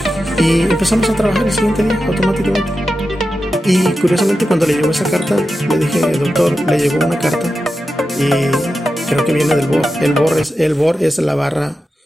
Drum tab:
HH |----------------|----------------|xxoxxxoxxxoxxxox|xxoxxxoxxxoxxxox|

HH |xxo-xxoxxxoxxxox|xxoxxxoxxxoxxxox|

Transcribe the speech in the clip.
Y empezamos a trabajar el siguiente día automáticamente. Y curiosamente cuando le llegó esa carta, le dije, doctor, le llegó una carta y creo que viene del BOR. El BOR es, el BOR es la barra